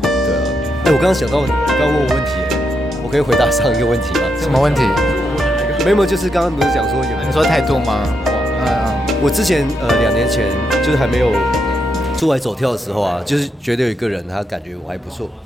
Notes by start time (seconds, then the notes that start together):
0.03 C2 C3 G3 A#3 C4 D#4 A#4 D5, kick, open hi-hat, crash, shaker
0.24 shaker
0.45 open hi-hat
0.65 D2, shaker
0.84 C2 G3 A#3 C4 D#4 F4 C5, snare, open hi-hat, shaker
1.05 shaker
1.28 open hi-hat
1.47 A#4, kick, shaker
1.67 G3 A#3 C4 D#4 A#4 C5, open hi-hat, shaker
1.87 shaker
2.08 D#5, kick, open hi-hat, shaker
2.28 open hi-hat, shaker
2.50 G3 A#3 C4 D#4 A#4, snare, open hi-hat, shaker
2.70 shaker
2.91 G#1, open hi-hat
3.12 open hi-hat, shaker
3.32 A#1 A#2 F3 D4 F4 A#4 D5, kick, open hi-hat, shaker
3.53 shaker
3.74 open hi-hat
3.94 C2, shaker
4.14 A#1 D4 F4 A#4 C5, snare, open hi-hat, shaker
4.35 shaker
4.56 kick, open hi-hat
4.76 A#4, shaker
4.96 D4 F4 A#4 C5, kick, open hi-hat, shaker
5.17 shaker
5.38 D5, kick, open hi-hat, shaker
5.58 open hi-hat, shaker
5.78 D4 F4 A#4, snare, open hi-hat, shaker
6.00 shaker
6.20 A#1, open hi-hat
6.41 open hi-hat, shaker
6.60 C2 C3 G3 A#3 C4 D#4 G4 C5 G5, kick, open hi-hat, shaker
6.83 shaker
7.03 open hi-hat
7.22 D2, shaker
7.43 C2 A#3 C4 D#4 G4 C5 F5, snare, open hi-hat, shaker
7.64 shaker
7.85 open hi-hat
8.05 kick, shaker
8.26 A#3 C4 D#4 G4 C5 D#5, open hi-hat, shaker
8.46 shaker
8.66 G5, kick, open hi-hat, shaker
8.86 open hi-hat, shaker
9.08 A#3 C4 D#4 G4 D5, snare, open hi-hat, shaker
9.28 shaker
9.48 A#1, open hi-hat
9.70 open hi-hat, shaker
9.89 C2 C3 A#3 C4 D#4 G4 C5 D5, kick, open hi-hat, shaker
10.10 shaker
10.32 open hi-hat
10.50 D2, shaker
10.70 C2 A#3 C4 D#4 G4 C5, snare, open hi-hat, shaker
10.92 shaker
11.12 kick, open hi-hat, shaker
11.33 A#4, shaker
11.54 A#3 C4 D#4 G4 A#4 C5, kick, snare, open hi-hat, shaker
11.74 shaker
11.94 open hi-hat, high tom, shaker
12.14 open hi-hat, shaker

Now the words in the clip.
对啊，哎，我刚刚想到你，你刚刚问我问题，哎。我可以回答上一个问题吗？什么问题？没有，就是刚刚不是讲说有没有、啊？你说态度吗？什么话？嗯嗯。我之前呃两年前就是还没有出来走跳的时候啊，就是觉得有一个人他感觉我还不错，